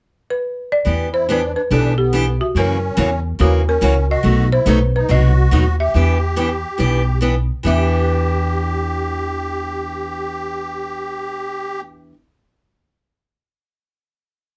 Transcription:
0.30 B4
0.72 D5
0.85 E2 E3 B3 D4 G4
1.12 E4 C5
1.28 E3 B3 D4 G4 B4
1.54 D4 B4
1.71 B1 E3 B3 D4 G4 A4
1.97 B3 G4
2.13 E3 B3 D4 G4
2.39 A3 F#4
2.55 F#2 C#3 E3 A#3 C#4 F#4 A#4
2.97 E2 C#3 E3 A#3 C#4 F#4
3.39 D#2 C#3 E3 A#3 C#4 F#4
3.68 C#4 A#4
3.81 C#2 C#3 E3 A#3 C#4 F#4
4.10 F#4 D#5
4.23 B1 B2 F#3 A3 D#4 F#4
4.51 E4 C5
4.66 B1 B2 F#3 A3 D#4 F#4 B4
4.96 D#4 B4
5.09 C2 B2 F#3 A3 D#4 F#4 D#5
5.51 D#2 B2 F#3 A3 D#4 F#4
5.80 G4 E5
5.94 E2 E3 B3 D4 G4
6.36 E3 B3 D4 G4
6.78 B1 E3 B3 D4 G4
7.21 E3 B3 D4 G4
7.63 E2 E3 B3 D4 G4 E5
7.68 G4

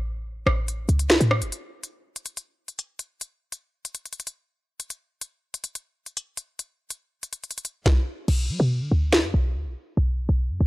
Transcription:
Already playing: A1
0.46 A1, cross-stick
0.68 closed hi-hat
0.89 C#2, closed hi-hat
0.99 closed hi-hat
1.10 finger snap, snare
1.20 A2, closed hi-hat
1.31 cross-stick
1.42 G1, closed hi-hat
1.52 closed hi-hat
1.83 closed hi-hat
2.16 closed hi-hat
2.26 closed hi-hat
2.37 closed hi-hat
2.68 closed hi-hat
2.79 closed hi-hat
2.99 closed hi-hat
3.21 closed hi-hat
3.52 closed hi-hat
3.85 closed hi-hat
3.95 closed hi-hat
4.05 closed hi-hat
4.13 closed hi-hat
4.20 closed hi-hat
4.27 closed hi-hat
4.80 closed hi-hat
4.90 closed hi-hat
5.21 closed hi-hat
5.54 closed hi-hat
5.64 closed hi-hat
5.75 closed hi-hat
6.06 closed hi-hat
6.17 closed hi-hat
6.37 closed hi-hat
6.59 closed hi-hat
6.90 closed hi-hat
7.23 closed hi-hat
7.33 closed hi-hat
7.44 closed hi-hat
7.51 closed hi-hat
7.58 closed hi-hat
7.65 closed hi-hat
7.86 kick, snare
8.28 B1, crash
8.49 F#3
8.60 B2
8.81 D3
8.91 D2
9.12 finger snap, snare
9.23 F#2
9.34 B1
9.55 D2
9.66 B1
9.97 B1
10.29 B1
10.50 F#2
10.61 B1

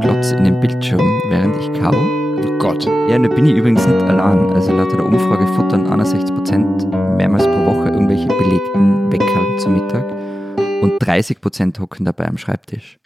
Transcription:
0.03 B2 F#4
0.98 B4, muted steel-string acoustic guitar stroke
1.44 D3
1.92 B4
2.38 F#4
2.83 muted steel-string acoustic guitar stroke
2.87 A4
3.31 F#4
3.76 F#2 F#3 A#3 C#4 A#4
4.22 C#4
4.66 F#4, muted steel-string acoustic guitar stroke
5.12 F#3 F#4
5.59 C#4
6.04 C#4
6.48 G2
6.92 F#2
7.38 E2 G4
8.29 B4, muted steel-string acoustic guitar stroke
8.74 G3
9.20 B4
9.66 D4
10.12 muted steel-string acoustic guitar stroke
10.58 G4

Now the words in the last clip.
glotze in den Bildschirm, während ich kau. Oh Gott. Ja, und da bin ich übrigens nicht allein. Also laut einer Umfrage futtern 61 Prozent mehrmals pro Woche irgendwelche belegten Weckerln zum Mittag und 30 Prozent hocken dabei am Schreibtisch.